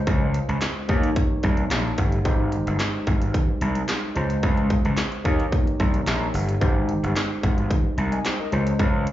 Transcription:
Already playing: G#3 C#4 F4 C5
0.07 C#2, kick, closed hi-hat
0.34 closed hi-hat
0.49 C#2, closed hi-hat
0.61 snare, clap, closed hi-hat
0.88 D#2 A#3 D#4 G4 C#5, kick, closed hi-hat
1.03 closed hi-hat
1.16 kick, closed hi-hat
1.43 C2, kick, closed hi-hat
1.57 closed hi-hat
1.70 A#1, snare, clap, closed hi-hat
1.98 G1, kick, closed hi-hat
2.12 closed hi-hat
2.24 G#1 G#3 D#4 G4 C5, kick, closed hi-hat
2.52 closed hi-hat
2.67 G1, closed hi-hat
2.79 snare, clap, closed hi-hat
3.07 G#1, kick, closed hi-hat
3.22 closed hi-hat
3.34 kick, closed hi-hat
3.61 C2, closed hi-hat
3.75 closed hi-hat
3.88 snare, clap, closed hi-hat
4.15 C#2 G#3 C#4 F4 C5, closed hi-hat
4.30 closed hi-hat
4.43 C#2, kick, closed hi-hat
4.57 closed hi-hat
4.70 kick, closed hi-hat
4.85 C#2, closed hi-hat
4.97 snare, clap, closed hi-hat
5.12 closed hi-hat
5.24 D#2 A#3 D#4 G4 C#5, kick, closed hi-hat
5.40 closed hi-hat
5.52 kick, closed hi-hat
5.67 closed hi-hat
5.80 C2, kick, closed hi-hat
5.94 closed hi-hat
6.07 A#1, snare, clap, closed hi-hat
6.34 G1, open hi-hat
6.49 closed hi-hat
6.60 G#1 G#3 D#4 G4 C5, kick, closed hi-hat
6.89 closed hi-hat
7.03 G1, closed hi-hat
7.16 snare, clap, closed hi-hat
7.43 G#1, kick, closed hi-hat
7.58 closed hi-hat
7.71 kick, closed hi-hat
7.98 C2, closed hi-hat
8.12 D#5 G#5, closed hi-hat
8.25 C5 G5, snare, clap, closed hi-hat
8.40 A#4 D#5
8.51 C#2 G#3 C#4 F4 C5, closed hi-hat
8.67 closed hi-hat
8.79 C#2, kick, closed hi-hat
9.07 closed hi-hat

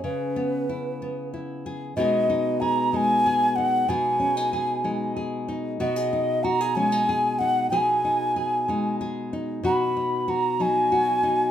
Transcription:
Already playing: C#4 G#4
0.04 C#3 B4
0.36 B3
0.69 E4
1.02 B3
1.34 E4
1.66 G#4
1.96 B2 G#3 B3 D#4 G#4 D#5
2.30 D#4
2.60 G#4 A#5
2.92 G#3 D#4 A#5
2.96 G#5
3.26 G#4
3.55 D#4 F#5
3.88 B2 G#4 G#5
4.20 C#4
4.37 D#4
4.53 G#4
4.84 G#3 D#4
5.17 G#4
5.48 D#4
5.80 B2 F#4 D#5
5.96 G#4
6.13 D#4
6.43 F#4 A#5
6.61 G#4
6.75 G#3 C#4 G#5
6.92 D#4
7.09 G#4
7.38 D#4 F#5
7.70 B2 G#4 G#5
8.05 D#4
8.36 G#4
8.68 G#3 D#4
9.01 G#4
9.33 D#4
9.63 B2 F#4 B5
9.97 D#4
10.28 F#4 A#5
10.60 F#3 D#4 G#5
10.92 F#4
11.23 D#4

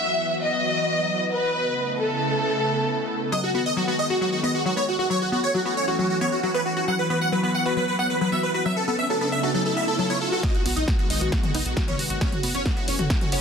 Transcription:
Already playing: E3 F#3 B3 F#4 E5
0.43 D#5
1.32 B4
1.55 C#3 A3 E4
1.99 A4
3.32 D#3 F#3 G#3 F#4 D#5
3.44 F#4
3.55 B3 F#4
3.66 D#5
3.77 F#3 F#4
3.88 B3 F#4
3.99 D#5
4.10 F#4
4.21 F#3 F#4
4.32 F#4
4.43 B3 D#5
4.55 F#4
4.66 F#3 F#4
4.77 B3 C#5
4.88 F#4
4.99 F#4
5.10 E3 F#3 A3 C#4 C#5
5.22 F#4
5.32 B3 F#4
5.44 C#5
5.54 F#3 F#4
5.66 B3 F#4
5.77 C#5
5.88 F#4
5.99 F#3 F#4
6.10 F#4
6.21 B3 C#5
6.32 F#4
6.43 F#3 F#4
6.54 B3 B4
6.65 F#4
6.77 F#4
6.88 F#3 B3 F#5, riser
6.99 B4
7.10 B3 B4
7.21 F#5
7.32 F#3 B4
7.43 B3 B4
7.55 F#5
7.66 F#4 B4
7.77 F#3 B4
7.88 B4
7.99 B3 F#5
8.10 B4
8.21 F#3 B4
8.32 B3 E5
8.43 B4
8.54 F#4 B4
8.65 C#3 F#3 A3 E4 E5
8.76 A4
8.88 B3 A4
8.99 E5
9.10 F#3 A4
9.21 B3 A4
9.32 E5
9.43 F#4 A4
9.54 F#3 A4
9.66 A4
9.77 B3 E5
9.88 A4
9.99 F#3 A4
10.10 B3 C#5
10.21 A4
10.32 F#4 A4
10.43 D#3 F#3 G#3 B3 D#4 F#4 D#5, kick, snare, closed hi-hat
10.54 F#4, closed hi-hat
10.65 B1 B3 F#4, open hi-hat
10.76 B1 D#4 D#5, closed hi-hat
10.88 F#3, kick, snare, closed hi-hat
10.99 B3 F#4, closed hi-hat
11.10 B1 D#4 D#5, open hi-hat
11.21 B1 F#4, closed hi-hat
11.32 F#3 F#4, kick, snare, closed hi-hat
11.43 F#4, closed hi-hat, mid tom
11.54 B1 B3 D#4 D#5, open hi-hat
11.65 B1 F#4, closed hi-hat
11.77 F#3 F#4, kick, snare, closed hi-hat
11.88 B1 B3 C#4 C#5, closed hi-hat, mid tom
11.99 F#4, open hi-hat
12.10 G#1 F#4, closed hi-hat
12.21 E3 F#3 A3 C#4 C#5, kick, snare, closed hi-hat
12.32 F#4, closed hi-hat, mid tom
12.43 F#1 B3 F#4, open hi-hat
12.54 F#1 C#4 C#5, closed hi-hat
12.66 F#3 F#4, kick, snare, closed hi-hat
12.77 B3 F#4, closed hi-hat
12.88 F#1 C#4 C#5, open hi-hat
12.99 F#1 F#4, closed hi-hat, mid tom
13.10 F#3 F#4, kick, snare, closed hi-hat
13.21 F#4, closed hi-hat, mid tom
13.32 F#1 B3 C#4 C#5, open hi-hat

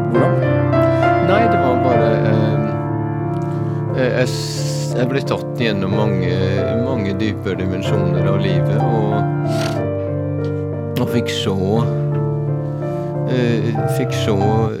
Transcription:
Already playing: D2 A2 D3 F3 F4 G4 A4 C5 F5 G5 A5
0.14 C2 C4 F4 G4 C5
0.42 G2 D4 D5
0.73 C3 E4 E5
1.03 G2 F4 F5
1.33 F3 C4 F4 C5
1.64 G2
1.91 D2 D4 F4 A4 D5
2.22 A2
2.53 D3
2.87 A2
3.20 F3
3.54 A2
3.87 D2 F4 A4 C5
4.20 A2 A4
4.55 D3 C5
4.90 F3 D5
5.25 D3 C5
5.58 A2 D5
5.90 C2 G4 A#4 D5
6.24 G2
6.41 C5
6.57 C3 G4 A#4 E5
6.89 E3
7.23 C3
7.55 G2
7.85 D2 F4 A4 C5
8.17 A2 D5
8.47 D3 C5
8.80 F3 G5
9.12 D3 F5
9.44 A2 E5
9.75 G2 G4 A#4 D5
10.07 D3 C5
10.38 G3 A#4
10.72 A#3 D5
11.06 G3 D4 G4 A#4
11.40 D3
11.76 D2 F4 A4 D5
12.12 A2 A4
12.47 D3 C5
12.80 F3 D5
13.14 D3 C5
13.46 A2
13.75 C2 A#4 E5 G5
14.07 G2 E5
14.41 C3 G5

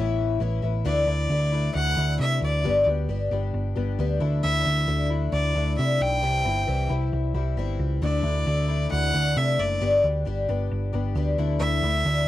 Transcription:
Already playing: A1 A2 E3 B3 C#4 E4
0.40 A1 E3 B3 C#4 E4
0.62 A1 B3 C#4 E4
0.85 D2 D3 E3 A3 D4 E4 D5
1.07 D2 A3 D4 E4
1.30 D2 E3 A3 D4 E4
1.52 A3 D4 E4
1.74 D2 F#5
1.97 D2 A3 D4 E4
2.19 C3 E3 A3 D4 E4 E5
2.41 D2 D5
2.64 G1 G2 D3 G3 B3 D4 G4
2.86 D2 G3 B3 D4 G4
3.09 G1 G3 B3 D4 G4
3.31 G1 G3 B3 D4 G4
3.54 G1
3.76 G1 G3 B3 D4 G4
3.99 D2 G3 B3 D4 G4
4.20 D2 D3 A3 D4 E4
4.43 D2 E5
4.65 D2 A3 D4 E4
4.87 D2 D3 A3 D4 E4
5.10 A3 D4 E4
5.32 D2 D5
5.55 D2 A3 D4 E4
5.77 C3 D3 A3 D4 E4 E5
6.00 B1 G5
6.22 C2 C3 E3 G3 C4 E4
6.45 G1 G3 C4 E4
6.67 C2 E3 G3 C4 E4
6.90 C2 G3 C4 E4
7.13 C2
7.34 C2 G3 C4 E4
7.57 G1 E3 G3 C4 E4
7.79 C#2
8.02 D2 D3 A3 D4 E4 D5
8.23 D2 A3 D4 E4
8.46 D2 D3 A3 D4 E4
8.68 A3 D4 E4
8.91 D2 F#5
9.13 D2 A3 D4 E4
9.36 C3 D3 A3 D4 E4 E5
9.59 F#1 D5
9.81 G1 G2 D3 G3 B3 D4 G4
10.03 D2 G3 B3 D4 G4
10.25 G1 G3 B3 D4 G4
10.49 G1 G3 B3 D4 G4
10.71 G1
10.93 G1 G3 B3 D4 G4
11.15 D2 G3 B3 D4 G4
11.38 D2 D3 A3 D4 E4
11.59 D2 E5
11.83 D2 A3 D4 E4
12.05 D2 D3 A3 D4 E4

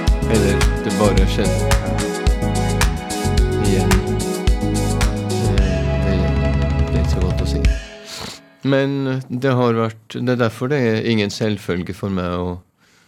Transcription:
Already playing: E3 G#3 B3 C#4 G#4 B4 E5 G#5
0.07 B3, kick, closed hi-hat, tambourine, shaker
0.21 C#2 E3 G#3 B3 C#4 G#4, closed hi-hat, high conga
0.34 E4 F#4, open hi-hat, tambourine, shaker
0.48 G#4, closed hi-hat, tambourine, shaker
0.62 G#1 B4, kick, clap, closed hi-hat, tambourine, high conga, shaker
0.76 F#3 G#3 B3 D#4 G#4, closed hi-hat
0.90 G#3 D#4 B4 F#5, muted fingered electric bass stroke, open hi-hat, tambourine, shaker
1.04 G#1 F#4, closed hi-hat, tambourine, high conga, shaker
1.17 F#3 G#3 B3 D#4 G#4, kick, closed hi-hat, tambourine, shaker
1.32 D#4, closed hi-hat
1.45 G#1 F#4 C#5, open hi-hat, tambourine, high conga, low conga, shaker
1.58 F#3 G#3 B3 D#4 G#4, closed hi-hat, tambourine, shaker
1.72 B4, kick, clap, closed hi-hat, tambourine, shaker
1.86 G#1 B3, closed hi-hat, high conga
1.99 F#3 G#3 B3 D#4 G#4, clap, open hi-hat, tambourine, low conga, shaker
2.14 F#4, closed hi-hat, tambourine, shaker
2.27 B3 B4, muted fingered electric bass stroke, kick, closed hi-hat, tambourine, shaker
2.41 G#1 F#3 G#3 B3 D#4 G#4, closed hi-hat, high conga
2.55 F#4, open hi-hat, tambourine, shaker
2.69 G#4, closed hi-hat, tambourine, shaker
2.82 D#2 B4, kick, clap, closed hi-hat, tambourine, high conga, shaker
2.96 F#3 G#3 B3 D#4 G#4, closed hi-hat
3.10 D#4 G#4, muted fingered electric bass stroke, open hi-hat, tambourine, shaker
3.24 F#1 F#4, closed hi-hat, tambourine, high conga, shaker
3.37 F#3 G#3 B3 D#4 F#4 G#4, kick, closed hi-hat, tambourine, shaker
3.52 D#4, closed hi-hat, tambourine
3.64 G#1 F#4, open hi-hat, tambourine, high conga, low conga, shaker
3.79 F#3 G#3 B3 D#4 G#4, closed hi-hat, tambourine, shaker
3.91 kick, clap, closed hi-hat, tambourine, shaker
4.07 G#1 B3, closed hi-hat, high conga
4.19 F#3 G#3 B3 D#4 G#4, open hi-hat, tambourine, low conga, shaker
4.34 F#4, closed hi-hat, tambourine, shaker
4.47 B3 B4, kick, closed hi-hat, tambourine, shaker
4.61 G#1 F#3 G#3 B3 D#4 G#4, closed hi-hat, tambourine, high conga
4.75 G#4, open hi-hat, tambourine, shaker
4.88 F#3 G#3 B3 D#4 G#4 C#5, closed hi-hat, tambourine, shaker
5.02 G#2 D#5, kick, clap, closed hi-hat, tambourine, high conga, shaker
5.17 F#3 G#3 B3 D#4 G#4, closed hi-hat, tambourine
5.30 F#3 G#3 B3 D#4 F#4, open hi-hat, tambourine, shaker
5.44 G#1 G#4, closed hi-hat, tambourine, high conga, shaker
5.56 C#2 E3 G#3 B3 C#4 G#4 B4 E5, kick, crash
5.85 high tom
5.94 high tom
6.03 high tom
6.11 high tom
6.19 high tom
6.28 mid tom
6.36 mid tom
6.45 mid tom
6.54 mid tom
6.62 mid tom
6.70 mid tom
6.79 mid tom
6.88 mid tom
6.96 mid tom
7.05 mid tom
7.13 floor tom
7.21 floor tom
7.30 floor tom
7.39 floor tom
7.65 kick, crash

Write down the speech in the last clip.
Eller det bare skjedde. Ja. Igjen. Eh, Det, det er ikke så godt å si. Men det har vært Det er derfor det er ingen selvfølge for meg å,